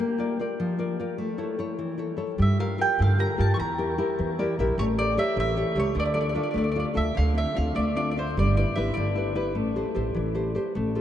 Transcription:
0.00 A#3
0.18 F4 A#4 D5
0.39 F4 A#4 D5
0.60 F3
0.79 F4 A#4 D5
1.00 F4 A#4 D5
1.18 A3
1.38 E4 A4 C#5
1.59 E4 A4 C#5
1.79 E3
1.98 E4 A4 C#5
2.17 E4 A4 C#5
2.38 G2 G3 E5
2.59 F4 G4 A#4 F5
2.78 F4 G4 A#4 G5
2.99 G2 D3 F5
3.18 F4 G4 A#4 A#5
3.38 G2 F4 G4 A#4 A5
3.54 E3 C#6
3.60 E2 A#5
3.78 E4 G4 A#4
3.98 E4 G4 A#4
4.19 E2 E3
4.39 E4 G4 A#4 D5
4.59 A#1 E4 G4 A#4 E5
4.78 A1 A3 C#5
4.99 G4 A4 C#5 D5
5.17 G4 A4 C#5 E5
5.36 A1 E3 E5
5.56 G4 A4 C#5
5.75 C#2 G4 A4 C#5
5.80 C#5
5.95 D2 D3
6.00 D5
6.06 D5
6.14 D4 F4 A4 D5
6.21 D5
6.29 D5
6.35 D4 F4 A4 D5
6.43 D5
6.51 A3 D5
6.56 D2 D5
6.64 D5
6.72 D4 D5
6.76 F4 A4 D5
6.94 D2 D4 F4 A4 E5
7.15 D2 D3 F5
7.34 C4 D4 F4
7.38 E5
7.55 D2 C4 D4 F4 F5
7.75 D2 A3 D5
7.96 C4 D4 F4 D5
8.11 D5
8.16 C4 D4 F4 C5
8.37 G1 G3 D5
8.57 E4 G4 B4 D5
8.76 G1 E4 G4 B4 E5
8.94 G1 D3 D5
9.16 E4 G4 B4
9.35 E4 G4 B4
9.55 A1 A3
9.76 G4 A4 C5
9.95 A1 G4 A4 C5
10.15 A1 E3
10.35 G4 A4 C5
10.55 G4 A4 C5
10.75 A1 A3
10.95 F4 G4 A4

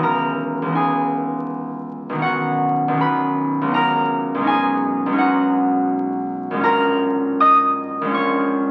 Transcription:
Already playing: C#2 E3 B3 G#4 B4 C#5 G#5 B5
0.00 D#4 A#4 A#5
0.62 C#2 E3
0.68 B3
0.72 D#4 G#5
0.76 G#4
2.09 B1 D#3
2.15 B3 C#4
2.22 F#4 F#5
2.88 B1 D#3
2.94 B3 C#4
3.01 B4 B5
3.61 C#2 F#3
3.68 B3 D#4
3.74 A#4 A#5
4.35 B1 G#3
4.41 C#4 D#4
4.47 G#4 G#5
5.06 B1 G#3
5.12 C#4 D#4
5.18 F#4 F#5
6.51 A#1 G#3
6.57 C#4 F4
6.64 A#4 A#5
7.40 D#5 D#6
8.01 A#1 G#3
8.08 C#4 F4
8.14 C#5 C#6

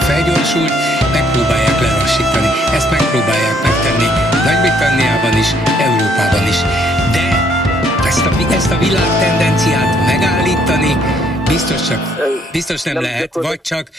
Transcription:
Already playing: D3 A3 D4 F4 F5
0.01 D2 A3 C4 F4 C5, kick, ride
0.35 D3 A3 C4 F4 C5, snare, ride
0.68 A3 C4 F4 C5 F5, ride
0.97 C3 E3 G3 C4 E4
1.01 C2 C3 E3 G3 D4 E4 E5, kick, ride
1.05 C5
1.34 G3 D4, ride
1.38 E4 C5
1.51 kick
1.67 C3 E3 G3 D4 E4 C5, snare, ride
1.84 kick
2.00 G3 D4 E4, ride
2.04 C5
2.19 G3 D4 E4 C5
2.34 C2, ride
2.52 G3 D4 E4 C5
2.67 C2 G3 D4 E4 C5, ride
2.99 C3 E3 G3 D4 E4 C5 D5, snare, ride
3.32 C5, ride
3.37 G3 D4 E4 C5
3.63 A1 A2 E3 A3 C4 E4 D5, kick
3.67 A2 E3 C4, crash
3.71 A3 E4 A4
3.99 A3 E5, ride
4.04 C4 E4 A4
4.16 kick
4.32 G5, snare, ride
4.37 A2 E3 A3 C4 E4 A4
4.67 A3 C4 E4, ride
4.71 A4
4.85 A3 C4 E4 A4
5.00 A1 A5, ride
5.18 A3 C4 E4 A4
5.33 A1 A3 C4 E4 A4, kick, ride
5.50 snare
5.65 A2 E3 A3 C4 E4 A4 A5, snare, ride
5.99 A3 C4 E4 A4 G5, ride
6.28 F2 C3 F3 A3 C4 F4
6.32 F1 F3 G3 C4 F4 A4 F5, kick
6.65 G3 C4 F4 A4, kick
6.99 F3 G3 C4 F4 A4, kick
7.32 G3 C4 F4 A4 E5, kick
7.50 C4 F4 A4 F5
7.65 F1 E5, kick
7.83 C4 F4 A4 D5, snare
7.98 F1 G3 C4 F4 A4 C5, kick
8.17 D5, snare
8.32 D2 F3 G3 C4 F4 A4 C5, kick
8.48 C2, snare
8.64 B1 G3 C4 F4 A4, kick
8.81 A1, snare
8.95 A1 A2 E3 C4 A5, kick, crash
8.99 A3 C4 E4 A4
9.04 E4 A4
9.31 high tom
9.40 high tom
9.49 high tom
9.57 high tom
9.65 high tom
9.73 high tom
9.81 mid tom
9.89 mid tom
9.98 mid tom
10.07 mid tom
10.16 mid tom
10.24 mid tom
10.32 mid tom
10.40 mid tom
10.49 mid tom
10.57 mid tom
10.68 mid tom
10.76 mid tom
10.84 floor tom
10.93 floor tom
11.01 floor tom
11.09 floor tom
11.17 floor tom
11.46 kick, crash

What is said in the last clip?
felgyorsult, megpróbálják lelassítani. Ezt megpróbálják megtenni Nagy-Britanniában is, Európában is. De ezt a, ezt a világ tendenciát megállítani biztos, csak, biztos nem, nem lehet, vagy csak